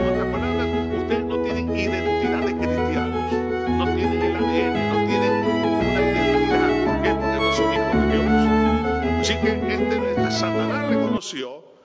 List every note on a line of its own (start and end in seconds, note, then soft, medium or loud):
0.00 0.14 B1 medium
0.00 0.36 F#4 medium
0.00 0.15 C#5 loud
0.14 0.32 F#4 medium
0.14 0.32 A4 medium
0.14 0.34 D#5 medium
0.33 0.52 E2 medium
0.33 0.68 G#4 medium
0.33 1.10 E5 loud
0.53 0.70 E4 medium
0.53 0.70 G#4 medium
0.72 0.89 B3 medium
0.72 0.89 E4 medium
0.72 0.80 G#4 medium
0.72 0.90 G#4 medium
0.91 1.09 E4 medium
0.91 1.09 F#4 medium
0.91 1.09 G#4 medium
1.10 1.28 B3 medium
1.10 1.28 E4 medium
1.10 1.18 G#4 medium
1.10 1.29 G#4 medium
1.30 1.47 E4 medium
1.30 1.47 G#4 medium
1.30 1.49 B4 medium
1.49 1.67 E2 medium
1.49 1.57 E5 loud
1.68 1.84 E4 medium
1.68 1.85 G#4 medium
1.68 1.89 D#5 loud
1.86 2.03 B3 medium
1.86 2.03 E4 medium
1.86 2.55 G#4 medium
1.86 2.03 G#4 medium
1.86 2.07 E5 loud
2.05 2.21 E4 medium
2.05 2.21 G#4 medium
2.05 2.23 G#5 loud
2.23 2.39 B3 medium
2.23 2.39 E4 medium
2.23 2.39 G#4 medium
2.23 2.31 F#5 loud
2.41 2.57 E4 medium
2.41 2.57 G#4 medium
2.41 2.49 E5 medium
2.59 2.76 E2 medium
2.59 2.94 B4 medium
2.59 2.79 D#5 loud
2.77 2.93 F#4 medium
2.77 2.93 A4 medium
2.77 2.95 F#5 loud
2.95 3.11 B3 medium
2.95 3.11 F#4 medium
2.95 3.29 A4 medium
2.95 3.12 A4 medium
2.95 3.03 F#5 loud
3.13 3.29 F#4 medium
3.13 3.29 A4 medium
3.13 3.31 G#5 loud
3.30 3.47 B3 medium
3.30 4.01 F#4 medium
3.30 3.47 F#4 medium
3.30 3.48 A4 medium
3.30 3.39 A5 loud
3.48 3.65 F#4 medium
3.48 3.65 A4 medium
3.48 3.68 F#5 loud
3.66 3.84 E2 medium
3.66 3.85 G#5 loud
3.85 4.01 E4 medium
3.85 4.01 G#4 medium
3.85 3.92 F#5 loud
4.03 4.19 B3 medium
4.03 4.19 E4 medium
4.03 4.40 G#4 medium
4.03 4.19 G#4 medium
4.03 4.11 G#5 loud
4.21 4.37 E4 medium
4.21 4.37 G#4 medium
4.21 4.28 A5 loud
4.39 4.55 B3 medium
4.39 4.55 E4 medium
4.39 4.55 G#4 medium
4.39 4.74 B4 loud
4.39 4.59 G#5 loud
4.57 4.73 E4 medium
4.57 4.73 G#4 medium
4.57 4.76 F#5 loud
4.75 4.92 G#2 loud
4.75 5.09 G#4 loud
4.75 4.92 E5 loud
4.92 5.08 E4 medium
4.92 5.08 G#4 medium
4.92 4.99 G#5 loud
5.09 5.25 B3 medium
5.09 5.26 E4 medium
5.09 5.26 G#4 medium
5.09 5.44 B4 loud
5.09 5.27 G#5 loud
5.27 5.43 E4 medium
5.27 5.43 G#4 medium
5.27 5.44 A5 loud
5.44 5.61 B3 medium
5.44 5.82 E4 medium
5.44 5.61 E4 medium
5.44 5.61 G#4 medium
5.44 5.65 B5 loud
5.62 5.78 E4 medium
5.62 5.79 G#4 medium
5.62 5.83 G#5 loud
5.80 5.97 B1 loud
5.80 6.51 G#4 loud
5.80 6.00 E5 loud
5.98 6.14 E4 medium
5.98 6.14 G#4 medium
5.98 6.15 D5 loud
6.15 6.31 D4 medium
6.15 6.31 E4 medium
6.15 6.32 G#4 medium
6.15 6.35 E5 loud
6.33 6.49 E4 medium
6.33 6.49 G#4 medium
6.33 6.52 G#5 loud
6.51 6.67 D4 medium
6.51 6.67 E4 medium
6.51 6.88 F#4 medium
6.51 6.67 G#4 medium
6.51 6.70 F#5 loud
6.68 6.84 E4 medium
6.68 6.85 G#4 medium
6.68 6.86 E5 loud
6.86 7.04 C#2 loud
6.86 7.22 E4 loud
6.86 6.93 A5 loud
7.04 7.20 E4 medium
7.04 7.21 A4 medium
7.04 7.12 G#5 loud
7.22 7.38 C#4 medium
7.22 7.95 E4 loud
7.22 7.38 E4 medium
7.22 7.39 A4 medium
7.22 7.39 A5 loud
7.40 7.56 E4 medium
7.40 7.56 A4 medium
7.40 7.57 C#6 loud
7.57 7.73 C#4 medium
7.57 7.73 E4 medium
7.57 7.74 A4 medium
7.57 7.77 B5 loud
7.75 7.91 E4 medium
7.75 7.91 A4 medium
7.75 7.94 A5 loud
7.92 8.10 D2 loud
7.92 8.29 F#4 loud
7.92 8.11 F#5 loud
8.10 8.27 D4 medium
8.10 8.27 A4 medium
8.10 8.28 E5 loud
8.28 8.45 A3 medium
8.28 8.45 D4 medium
8.28 9.02 A4 loud
8.28 8.46 A4 medium
8.28 8.46 F#5 loud
8.47 8.64 D4 medium
8.47 8.64 A4 medium
8.47 8.67 A5 loud
8.65 8.84 D#2 medium
8.65 8.84 G#5 loud
8.84 9.01 C4 medium
8.84 9.02 A4 medium
8.84 9.04 F#5 loud
9.02 9.22 E2 medium
9.02 9.36 G#4 medium
9.02 9.79 E5 medium
9.22 9.40 B3 medium
9.22 9.40 B4 medium
9.42 9.59 G#3 medium
9.42 9.59 B3 medium
9.42 9.49 G#4 medium
9.42 9.59 B4 medium
9.61 9.78 B3 medium
9.61 9.80 F#4 medium
9.61 9.78 B4 medium
9.78 9.96 G#3 medium
9.78 9.97 B3 medium
9.78 10.00 G#4 medium
9.78 9.97 B4 medium
9.98 10.15 B3 medium
9.98 10.16 B4 medium
9.98 10.15 B4 medium
10.16 10.52 A2 medium
10.16 10.24 F#4 loud
10.16 10.37 F#5 loud
10.35 10.72 E4 medium
10.35 10.73 E5 loud
10.54 10.86 A3 medium
10.54 10.86 C#4 medium
10.54 10.86 A4 medium
10.71 10.90 D4 medium
10.71 10.90 D5 loud
10.89 11.18 A3 medium
10.89 11.06 C#4 medium
10.89 11.18 C#4 medium
10.89 11.18 A4 medium
10.89 11.08 C#5 loud
11.07 11.14 B3 medium
11.07 11.15 B4 loud